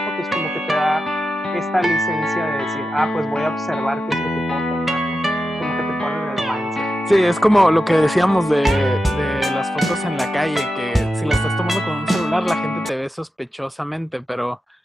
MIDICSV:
0, 0, Header, 1, 5, 480
1, 0, Start_track
1, 0, Key_signature, 3, "major"
1, 0, Tempo, 760456
1, 1156, Time_signature, 6, 3, 24, 8
1, 8138, End_track
2, 0, Start_track
2, 0, Title_t, "Clean electric guitar"
2, 0, Program_c, 0, 27
2, 0, Note_on_c, 0, 71, 82
2, 201, Note_off_c, 0, 71, 0
2, 203, Note_on_c, 0, 73, 87
2, 438, Note_off_c, 0, 73, 0
2, 441, Note_on_c, 0, 74, 90
2, 1162, Note_on_c, 0, 69, 72
2, 1180, Note_off_c, 0, 74, 0
2, 2093, Note_off_c, 0, 69, 0
2, 2600, Note_on_c, 0, 71, 79
2, 3052, Note_off_c, 0, 71, 0
2, 3079, Note_on_c, 0, 73, 90
2, 3307, Note_off_c, 0, 73, 0
2, 3310, Note_on_c, 0, 74, 95
2, 4028, Note_on_c, 0, 69, 71
2, 4053, Note_off_c, 0, 74, 0
2, 4965, Note_off_c, 0, 69, 0
2, 5461, Note_on_c, 0, 71, 83
2, 5945, Note_off_c, 0, 71, 0
2, 5948, Note_on_c, 0, 79, 89
2, 6174, Note_off_c, 0, 79, 0
2, 6176, Note_on_c, 0, 78, 91
2, 6639, Note_off_c, 0, 78, 0
2, 6669, Note_on_c, 0, 76, 93
2, 7138, Note_off_c, 0, 76, 0
2, 7140, Note_on_c, 0, 78, 87
2, 7380, Note_off_c, 0, 78, 0
2, 7382, Note_on_c, 0, 76, 87
2, 7610, Note_off_c, 0, 76, 0
2, 7625, Note_on_c, 0, 76, 85
2, 8138, Note_off_c, 0, 76, 0
2, 8138, End_track
3, 0, Start_track
3, 0, Title_t, "Clean electric guitar"
3, 0, Program_c, 1, 27
3, 0, Note_on_c, 1, 55, 67
3, 0, Note_on_c, 1, 62, 66
3, 197, Note_on_c, 1, 59, 62
3, 429, Note_off_c, 1, 55, 0
3, 436, Note_on_c, 1, 55, 67
3, 664, Note_off_c, 1, 62, 0
3, 671, Note_on_c, 1, 62, 66
3, 905, Note_off_c, 1, 55, 0
3, 913, Note_on_c, 1, 55, 64
3, 1153, Note_off_c, 1, 62, 0
3, 1154, Note_off_c, 1, 55, 0
3, 1156, Note_off_c, 1, 59, 0
3, 1157, Note_on_c, 1, 45, 71
3, 1404, Note_on_c, 1, 61, 65
3, 1638, Note_on_c, 1, 64, 68
3, 1882, Note_on_c, 1, 57, 69
3, 2112, Note_off_c, 1, 61, 0
3, 2120, Note_on_c, 1, 61, 67
3, 2348, Note_off_c, 1, 57, 0
3, 2355, Note_on_c, 1, 57, 61
3, 2356, Note_off_c, 1, 45, 0
3, 2595, Note_off_c, 1, 57, 0
3, 2595, Note_on_c, 1, 40, 74
3, 2597, Note_off_c, 1, 61, 0
3, 2837, Note_on_c, 1, 59, 66
3, 3074, Note_off_c, 1, 64, 0
3, 3076, Note_on_c, 1, 64, 66
3, 3312, Note_on_c, 1, 56, 69
3, 3542, Note_off_c, 1, 59, 0
3, 3549, Note_on_c, 1, 59, 67
3, 3781, Note_off_c, 1, 56, 0
3, 3789, Note_on_c, 1, 56, 61
3, 3794, Note_off_c, 1, 40, 0
3, 4027, Note_on_c, 1, 45, 71
3, 4031, Note_off_c, 1, 56, 0
3, 4031, Note_off_c, 1, 59, 0
3, 4034, Note_off_c, 1, 64, 0
3, 4269, Note_on_c, 1, 61, 64
3, 4507, Note_on_c, 1, 64, 64
3, 4745, Note_on_c, 1, 57, 69
3, 4978, Note_off_c, 1, 61, 0
3, 4985, Note_on_c, 1, 61, 66
3, 5229, Note_off_c, 1, 57, 0
3, 5230, Note_off_c, 1, 45, 0
3, 5231, Note_on_c, 1, 57, 61
3, 5467, Note_off_c, 1, 57, 0
3, 5469, Note_off_c, 1, 61, 0
3, 5470, Note_off_c, 1, 64, 0
3, 5470, Note_on_c, 1, 55, 71
3, 5711, Note_on_c, 1, 62, 63
3, 5952, Note_on_c, 1, 59, 63
3, 6186, Note_off_c, 1, 55, 0
3, 6194, Note_on_c, 1, 55, 70
3, 6428, Note_off_c, 1, 62, 0
3, 6436, Note_on_c, 1, 62, 64
3, 6668, Note_off_c, 1, 55, 0
3, 6676, Note_on_c, 1, 55, 58
3, 6912, Note_off_c, 1, 59, 0
3, 6914, Note_off_c, 1, 55, 0
3, 6914, Note_off_c, 1, 62, 0
3, 6914, Note_on_c, 1, 45, 69
3, 7153, Note_on_c, 1, 61, 66
3, 7387, Note_on_c, 1, 64, 61
3, 7629, Note_on_c, 1, 57, 69
3, 7863, Note_off_c, 1, 61, 0
3, 7870, Note_on_c, 1, 61, 71
3, 8104, Note_off_c, 1, 57, 0
3, 8111, Note_on_c, 1, 57, 63
3, 8114, Note_off_c, 1, 45, 0
3, 8138, Note_off_c, 1, 57, 0
3, 8138, Note_off_c, 1, 61, 0
3, 8138, Note_off_c, 1, 64, 0
3, 8138, End_track
4, 0, Start_track
4, 0, Title_t, "Picked electric bass"
4, 0, Program_c, 2, 34
4, 5472, Note_on_c, 2, 43, 89
4, 5680, Note_off_c, 2, 43, 0
4, 5710, Note_on_c, 2, 38, 83
4, 5918, Note_off_c, 2, 38, 0
4, 6910, Note_on_c, 2, 45, 91
4, 7119, Note_off_c, 2, 45, 0
4, 7151, Note_on_c, 2, 45, 84
4, 7981, Note_off_c, 2, 45, 0
4, 8138, End_track
5, 0, Start_track
5, 0, Title_t, "Drums"
5, 5472, Note_on_c, 9, 36, 101
5, 5472, Note_on_c, 9, 42, 81
5, 5535, Note_off_c, 9, 36, 0
5, 5535, Note_off_c, 9, 42, 0
5, 5713, Note_on_c, 9, 36, 68
5, 5715, Note_on_c, 9, 42, 59
5, 5776, Note_off_c, 9, 36, 0
5, 5778, Note_off_c, 9, 42, 0
5, 5955, Note_on_c, 9, 42, 59
5, 6018, Note_off_c, 9, 42, 0
5, 6194, Note_on_c, 9, 42, 82
5, 6200, Note_on_c, 9, 38, 101
5, 6258, Note_off_c, 9, 42, 0
5, 6263, Note_off_c, 9, 38, 0
5, 6433, Note_on_c, 9, 42, 57
5, 6496, Note_off_c, 9, 42, 0
5, 6674, Note_on_c, 9, 42, 58
5, 6737, Note_off_c, 9, 42, 0
5, 6914, Note_on_c, 9, 36, 97
5, 6916, Note_on_c, 9, 42, 77
5, 6978, Note_off_c, 9, 36, 0
5, 6979, Note_off_c, 9, 42, 0
5, 7154, Note_on_c, 9, 36, 69
5, 7154, Note_on_c, 9, 42, 54
5, 7217, Note_off_c, 9, 36, 0
5, 7217, Note_off_c, 9, 42, 0
5, 7391, Note_on_c, 9, 42, 61
5, 7454, Note_off_c, 9, 42, 0
5, 7633, Note_on_c, 9, 42, 76
5, 7638, Note_on_c, 9, 38, 105
5, 7696, Note_off_c, 9, 42, 0
5, 7701, Note_off_c, 9, 38, 0
5, 7878, Note_on_c, 9, 42, 52
5, 7941, Note_off_c, 9, 42, 0
5, 8115, Note_on_c, 9, 42, 52
5, 8138, Note_off_c, 9, 42, 0
5, 8138, End_track
0, 0, End_of_file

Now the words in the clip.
fotos, como que te da esta licencia de decir, ah, pues voy a observar qué es lo que puedo tomar, ¿no? Como que te ponen en el mindset. Sí, es como lo que decíamos de, de las fotos en la calle, que si la estás tomando con un celular, la gente te ve sospechosamente, pero